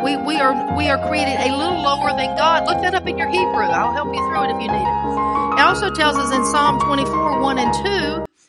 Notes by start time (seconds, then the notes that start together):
Already playing: E3 F5
0.00 G3 C#4 A#4 G5
0.17 F5
0.35 G3 C#4 A#4 G#5
0.53 G5
0.68 F2 F5
0.85 D#5
1.02 G#3 C4 C5 F5
1.18 G5
1.36 G#3 C4 C5 G#5
1.62 G5
1.68 C2 F5
1.84 G#5
2.01 G#3 C4 C5 G5
2.17 F5
2.37 G#3 C4 C5 D#5
2.54 F5
2.69 E2 G5
3.04 G3 C4 A#4
3.20 G#5
3.37 G3 C4 A#4 A#5
3.54 G#5
3.69 E2 G5
3.84 A#5
4.04 G3 C4 A#4
4.17 C6
4.36 G3 C4 A#4 G5
4.69 C#2 G#5
4.85 A#5
5.04 G#3 C#4 A#4
5.17 C6
5.35 G#3 C#4 A#4 C#6
5.52 D#6
5.67 C#2 F6
6.01 G#3 C#4 A#4
6.15 C#6
6.33 G#3 C#4 A#4 C6
6.65 C#2 A#5
6.80 C#6
7.00 G3 D#4 A#4
7.13 C6
7.32 G3 D#4 A#4 A#5
7.58 G#5
7.65 C#2 A#5
8.00 G3 D#4 A#4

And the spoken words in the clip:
We, we are, we are created a little lower than God. Look that up in your Hebrew. I'll help you through it if you need it. It also tells us in Psalm 24, 1 and 2,